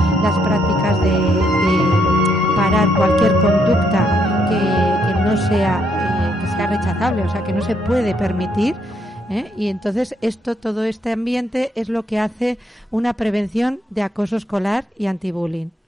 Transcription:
Already playing: F#2 D#3 F#3 C6 F6
0.11 C#3
0.24 F#2
0.37 D#3 A#5
0.49 C#3
0.62 D#2
0.75 C#3
0.88 G#2
1.01 D#2
1.14 C#3
1.27 F#2
1.40 D#2 C6
1.53 A#2
1.66 D#2 C#6
1.79 C#3
1.92 G#2
2.05 D#2
2.17 C#3
2.30 F#2
2.43 D#3
2.56 C#3
2.69 D#2
2.82 C#3
2.95 G#2 C#5
3.08 D#2
3.21 C#3
3.34 F#2
3.46 F2 C3 G#3 D#5
3.60 C3
3.72 F2 F5
3.85 D#3
3.98 A#2 G#5
4.11 F2
4.24 D#3 F#5
4.37 G#2
4.50 F3 G#5
4.63 D#3
4.76 F2
4.89 D#3
5.02 A#2
5.15 F2
5.20 F#5
5.28 D#3
5.41 G#2
5.53 F2 A#5
5.66 C3
5.79 F2 G#5
5.92 D#3
6.05 A#2
6.18 F2
6.31 D#3
6.44 G#2
6.57 F3
6.70 D#3
6.83 F2
6.96 D#3
7.09 A#2 C5
7.22 F2
7.34 D#3
7.47 G#2
7.60 F2 A#2 D#5
7.73 C3
7.86 F2 F5
7.99 D#3 F#5
8.12 A#2
8.25 F2
8.38 D#3 G#5
8.51 G#2
8.64 F3
8.77 D#3
8.90 F2
9.03 D#3
9.16 A#2
9.29 F2
9.42 D#3
9.55 G#2
9.67 F2
9.80 C3
9.93 F2
10.06 D#3
10.19 A#2
10.32 F2
10.45 D#3
10.58 G#2
10.71 F3
10.84 D#3
10.97 F2
11.10 D#3
11.23 A#2
11.36 F2
11.49 D#3
11.61 G#2

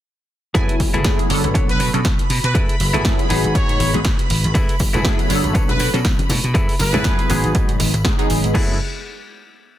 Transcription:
0.54 F#2 F#3 A3 B3 E4 G#4 A4 B4 G#5 B5, kick, closed hi-hat
0.69 closed hi-hat
0.80 F#1, kick, open hi-hat
0.94 F#1 F#3 A3 B3 E4 G#4 A4 B4, closed hi-hat
1.04 F#2 F#3 A3 B3 E4 G#4, kick, snare, closed hi-hat
1.19 closed hi-hat
1.29 F#1 F#3 B3 D4 A4 C#5, open hi-hat
1.44 F#1, muted clean electric guitar stroke, closed hi-hat
1.54 B1 D4 A4 B4 C#5, kick, closed hi-hat
1.69 B4, closed hi-hat
1.79 B2, muted clean electric guitar stroke, open hi-hat
1.93 B2 F#3 B3 C#4 D4 A4, muted clean electric guitar stroke, closed hi-hat
2.05 B1, kick, snare, closed hi-hat
2.19 closed hi-hat
2.30 B2, open hi-hat
2.44 B2 B4, closed hi-hat
2.54 F#2 E4 G#4 A4 B4, kick, closed hi-hat
2.69 closed hi-hat
2.80 F#1, open hi-hat
2.93 F#1 F#3 A3 B3 E4 G#4 A4 B4, closed hi-hat
3.05 F#2 F#3 A3 B3 E4 G#4, kick, snare, closed hi-hat
3.19 closed hi-hat
3.29 G#1 F#3 G#3 B3 D#4 F#4 G#4 B4, open hi-hat
3.44 G#1, closed hi-hat
3.55 G#2 C#5, kick, closed hi-hat
3.69 closed hi-hat
3.80 G#1, muted clean electric guitar stroke, open hi-hat
3.94 G#1 F#3 G#3 B3 D#4 G#4, muted clean electric guitar stroke, closed hi-hat
4.05 G#2, kick, snare, closed hi-hat
4.19 closed hi-hat
4.30 G#1, open hi-hat
4.44 G#1, closed hi-hat
4.54 F#2 E4 G#4 A4 B4, kick, closed hi-hat, tambourine
4.69 closed hi-hat, tambourine
4.79 F#1, kick, open hi-hat, tambourine
4.93 F#1 F#3 A3 B3 E4 G#4 A4 B4, closed hi-hat, tambourine, low conga
5.04 F#2 F#3 A3 B3 E4 G#4, kick, snare, closed hi-hat, tambourine
5.19 closed hi-hat, tambourine
5.29 F#1 F#3 B3 D4 A4 C#5, open hi-hat, tambourine
5.44 F#1, muted clean electric guitar stroke, closed hi-hat, tambourine
5.55 B1 D4 A4 B4 C#5, kick, closed hi-hat, tambourine
5.69 B4, closed hi-hat, tambourine, high conga, low conga
5.79 B2, muted clean electric guitar stroke, open hi-hat, tambourine
5.93 B2 F#3 B3 C#4 D4 A4, muted clean electric guitar stroke, closed hi-hat, tambourine
6.05 B1, kick, snare, closed hi-hat, tambourine
6.19 closed hi-hat, tambourine, high conga
6.29 B2, open hi-hat, tambourine, low conga
6.43 B2, closed hi-hat, tambourine
6.54 F#2 E4 G#4 A4 B4, kick, closed hi-hat, tambourine
6.69 open hi-hat, tambourine
6.79 F#1 B4, snare, open hi-hat, tambourine
6.94 F#1 F#3 A3 B3 E4 G#4 A4 B4, closed hi-hat, tambourine, low conga
7.04 F#2 F#3 A3 B3 E4 G#4, kick, snare, closed hi-hat, tambourine
7.19 closed hi-hat, tambourine
7.29 G#1 F#3 G#3 B3 D#4 F#4 G#4 B4, open hi-hat, tambourine, high conga
7.44 G#1, closed hi-hat, tambourine
7.55 G#2, kick, closed hi-hat, tambourine
7.69 closed hi-hat, tambourine
7.80 G#1, muted clean electric guitar stroke, open hi-hat, tambourine
7.94 G#1, muted clean electric guitar stroke, closed hi-hat, tambourine
8.05 G#2 F#3 G#3 B3 D#4 G#4, kick, snare, closed hi-hat, tambourine
8.18 F#3 G#3 B3 D#4 G#4, closed hi-hat, tambourine
8.30 G#1, open hi-hat, tambourine
8.44 G#1, closed hi-hat, tambourine
8.54 F#2 F#3 A3 B3 E4 G#4 A4 B4, kick, crash

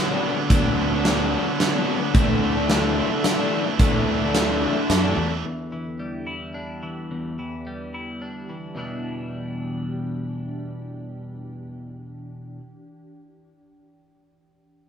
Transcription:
Already playing: D3 F#3 D4 B4 F#5
0.08 F#3 B3 D4
0.22 D3 F#3 B3 D4
0.36 F#3 B3 D4, muted overdriven electric guitar stroke
0.49 D2 D3 F#3 B3 D4, kick, closed hi-hat
0.64 F#3 B3 D4
0.77 D3 F#3 B3 D4
0.90 F#3 B3 D4
1.04 D3 F#3 B3 D4, snare, closed hi-hat
1.31 D3 F#3 B3 D4
1.45 F#3 B3 D4, muted overdriven electric guitar stroke
1.59 D3 F#3 B3 D4, snare, closed hi-hat
1.74 F#3 B3 D4
1.86 D3 F#3 B3 D4
2.00 F#3 B3 D4, muted overdriven electric guitar stroke
2.14 D2 D3 E3 A3 D4 A4 E5, kick, closed hi-hat
2.28 E3 A3 D4
2.41 D3 E3 A3 D4
2.56 E3 A3 D4
2.69 D3 E3 A3 D4, snare, closed hi-hat
2.96 D3 E3 A3 D4
3.10 E3 A3 D4, muted overdriven electric guitar stroke
3.23 D3 E3 A3 D4, snare, closed hi-hat
3.37 E3 A3 D4
3.52 D3 E3 A3 D4
3.64 E3 A3 D4, muted overdriven electric guitar stroke
3.79 D2 D3 E3 A3 D4, kick, closed hi-hat
3.93 E3 A3 D4
4.06 D3 E3 A3 D4
4.20 E3 A3 D4
4.34 D3 E3 A3 D4, snare, closed hi-hat
4.61 D3 E3 A3 D4
4.75 E3 A3 D4, muted overdriven electric guitar stroke
4.89 F#2 D3 E3 A3 D4, snare, closed hi-hat
5.02 E3 A3 D4
5.16 E2 D3 E3 A3 D4
5.30 E3 A3 D4, muted overdriven electric guitar stroke
5.45 E2 D3 G4
5.72 E3
5.99 G3
6.27 E4
6.54 D4
6.83 E3
7.11 E2
7.39 E3
7.67 G3
7.94 E4
8.22 D4
8.49 E3
8.75 E2 B2 E3 G3 D4 E4 G4

